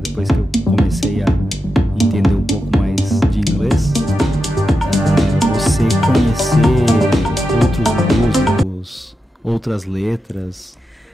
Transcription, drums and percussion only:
0.05 closed hi-hat loud
0.30 kick loud
0.54 closed hi-hat loud
0.78 kick loud
1.03 closed hi-hat loud
1.27 kick loud
1.51 closed hi-hat loud
1.76 kick loud
2.00 closed hi-hat loud
2.25 kick loud
2.49 closed hi-hat loud
2.73 kick loud
2.98 closed hi-hat loud
3.22 kick loud
3.47 closed hi-hat loud
3.71 kick loud
3.71 cabasa soft
3.84 cabasa soft
3.95 closed hi-hat loud
3.95 cabasa medium
4.08 cabasa soft
4.19 kick loud
4.19 snare loud
4.19 cabasa soft
4.19 low woodblock medium
4.33 cabasa soft
4.44 closed hi-hat loud
4.44 cabasa medium
4.57 cabasa soft
4.69 kick loud
4.69 cabasa soft
4.81 cabasa soft
4.81 low woodblock soft
4.93 closed hi-hat loud
4.93 cabasa medium
5.06 cabasa soft
5.17 kick loud
5.17 snare loud
5.17 cabasa medium
5.29 cabasa soft
5.41 closed hi-hat loud
5.41 cabasa medium
5.41 low woodblock medium
5.54 cabasa soft
5.66 kick loud
5.66 cabasa soft
5.79 cabasa soft
5.90 closed hi-hat loud
5.90 cabasa medium
6.03 cabasa soft
6.03 low woodblock medium
6.15 kick loud
6.15 snare loud
6.15 cabasa soft
6.27 cabasa soft
6.39 closed hi-hat loud
6.39 cabasa medium
6.52 cabasa soft
6.63 kick loud
6.63 cabasa soft
6.63 low woodblock medium
6.77 cabasa soft
6.88 closed hi-hat loud
6.88 cabasa medium
7.01 cabasa soft
7.12 kick loud
7.12 snare loud
7.12 cabasa medium
7.25 cabasa soft
7.25 low woodblock medium
7.37 closed hi-hat loud
7.37 cabasa medium
7.49 cabasa soft
7.61 kick loud
7.61 cabasa medium
7.74 cabasa soft
7.86 closed hi-hat loud
7.86 cabasa medium
7.86 low woodblock medium
7.98 cabasa soft
8.10 kick loud
8.10 snare loud
8.10 cabasa medium
8.22 cabasa soft
8.34 closed hi-hat medium
8.34 cabasa medium
8.47 cabasa soft
8.47 low woodblock medium
8.59 kick loud
8.59 cabasa soft

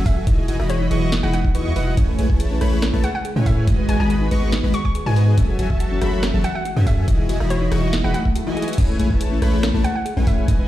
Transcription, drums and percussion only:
0.06 kick loud
0.06 open hi-hat medium
0.27 kick loud
0.27 closed hi-hat medium
0.48 closed hi-hat medium
0.59 cross-stick medium
0.70 closed hi-hat medium
0.91 closed hi-hat medium
1.12 snare loud
1.12 closed hi-hat medium
1.33 closed hi-hat medium
1.45 kick medium
1.55 closed hi-hat medium
1.76 open hi-hat medium
1.97 kick loud
1.97 closed hi-hat medium
2.19 closed hi-hat medium
2.30 kick medium
2.40 closed hi-hat medium
2.61 cross-stick medium
2.61 closed hi-hat medium
2.82 cross-stick medium
2.82 snare loud
2.82 closed hi-hat medium
3.04 closed hi-hat medium
3.25 closed hi-hat medium
3.46 kick loud
3.46 open hi-hat medium
3.67 kick loud
3.67 closed hi-hat medium
3.89 closed hi-hat medium
4.10 closed hi-hat medium
4.31 closed hi-hat medium
4.52 snare loud
4.52 closed hi-hat medium
4.74 closed hi-hat medium
4.85 kick medium
4.95 closed hi-hat medium
5.16 open hi-hat medium
5.38 kick loud
5.38 closed hi-hat medium
5.59 closed hi-hat medium
5.70 kick medium
5.80 closed hi-hat medium
6.01 cross-stick medium
6.01 closed hi-hat medium
6.23 cross-stick medium
6.23 snare loud
6.23 closed hi-hat medium
6.44 closed hi-hat medium
6.65 closed hi-hat medium
6.87 kick loud
6.87 open hi-hat medium
7.08 kick loud
7.08 closed hi-hat medium
7.29 closed hi-hat medium
7.40 cross-stick medium
7.50 closed hi-hat medium
7.72 cross-stick medium
7.72 closed hi-hat medium
7.93 snare loud
7.93 closed hi-hat medium
8.14 closed hi-hat medium
8.25 kick medium
8.36 closed hi-hat medium
8.57 closed hi-hat soft
8.62 closed hi-hat medium
8.68 closed hi-hat medium
8.73 closed hi-hat medium
8.78 kick loud
8.78 closed hi-hat medium
8.78 crash medium
8.99 closed hi-hat medium
9.10 kick medium
9.21 closed hi-hat medium
9.42 cross-stick medium
9.42 closed hi-hat medium
9.63 cross-stick medium
9.63 snare loud
9.63 closed hi-hat medium
9.84 closed hi-hat medium
10.06 closed hi-hat medium
10.27 kick loud
10.27 open hi-hat medium
10.48 kick loud
10.48 closed hi-hat medium

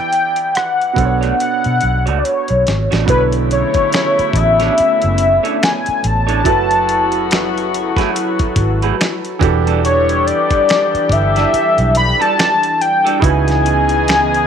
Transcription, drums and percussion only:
0.13 closed hi-hat medium
0.36 closed hi-hat soft
0.55 cross-stick loud
0.55 closed hi-hat medium
0.81 closed hi-hat soft
0.96 kick medium
0.96 closed hi-hat medium
1.23 cross-stick soft
1.23 closed hi-hat soft
1.40 closed hi-hat medium
1.64 closed hi-hat soft
1.81 closed hi-hat medium
2.07 closed hi-hat soft
2.25 closed hi-hat medium
2.48 closed hi-hat soft
2.67 snare medium
2.67 closed hi-hat medium
2.92 snare medium
2.92 closed hi-hat soft
3.08 kick loud
3.08 closed hi-hat medium
3.32 closed hi-hat medium
3.51 closed hi-hat medium
3.74 kick medium
3.74 closed hi-hat soft
3.93 finger snap loud
3.93 snare loud
3.93 closed hi-hat medium
4.19 closed hi-hat soft
4.33 kick medium
4.33 closed hi-hat medium
4.60 snare soft
4.60 closed hi-hat soft
4.78 closed hi-hat medium
5.02 closed hi-hat soft
5.18 closed hi-hat medium
5.45 closed hi-hat soft
5.63 finger snap medium
5.63 snare loud
5.63 closed hi-hat medium
5.86 closed hi-hat medium
6.04 closed hi-hat medium
6.29 closed hi-hat soft
6.45 kick loud
6.45 closed hi-hat medium
6.71 closed hi-hat medium
6.89 closed hi-hat medium
7.12 closed hi-hat soft
7.31 finger snap medium
7.31 snare loud
7.31 closed hi-hat medium
7.58 closed hi-hat soft
7.74 closed hi-hat medium
7.97 kick medium
7.97 snare soft
7.97 closed hi-hat soft
8.16 closed hi-hat medium
8.39 kick medium
8.39 closed hi-hat soft
8.56 kick medium
8.56 closed hi-hat medium
8.82 closed hi-hat soft
9.01 finger snap medium
9.01 snare loud
9.01 closed hi-hat medium
9.25 closed hi-hat soft
9.41 kick loud
9.41 closed hi-hat medium
9.67 closed hi-hat soft
9.85 closed hi-hat medium
10.09 closed hi-hat soft
10.28 closed hi-hat medium
10.50 kick medium
10.50 closed hi-hat soft
10.69 finger snap loud
10.69 snare loud
10.69 closed hi-hat medium
10.95 closed hi-hat soft
11.09 kick medium
11.09 closed hi-hat medium
11.36 snare soft
11.36 closed hi-hat soft
11.54 closed hi-hat medium
11.78 closed hi-hat soft
11.95 closed hi-hat medium
12.22 closed hi-hat soft
12.39 finger snap medium
12.39 snare loud
12.39 closed hi-hat medium
12.63 closed hi-hat medium
12.81 closed hi-hat medium
13.07 closed hi-hat medium
13.22 kick loud
13.22 closed hi-hat medium
13.48 snare soft
13.48 closed hi-hat medium
13.66 closed hi-hat medium
13.89 closed hi-hat medium
14.08 finger snap medium
14.08 snare loud
14.08 closed hi-hat medium
14.34 closed hi-hat soft

